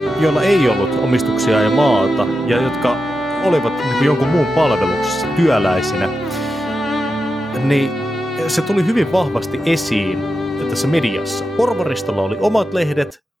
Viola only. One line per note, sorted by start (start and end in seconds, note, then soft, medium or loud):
0.07 0.91 F#4 medium
0.89 2.51 E4 medium
2.52 3.81 D4 medium
3.79 4.03 B4 medium
4.01 4.26 G4 medium
4.25 5.25 A4 medium
5.24 6.31 F#4 medium
6.29 7.54 D4 medium
7.53 8.98 F#4 medium
8.99 13.08 G4 soft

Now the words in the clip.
joilla ei ollut omistuksia ja maata, ja jotka olivat niin kuin jonkun muun palveluksessa työläisinä, niin se tuli hyvin vahvasti esiin tässä mediassa. Porvaristolla oli omat lehdet,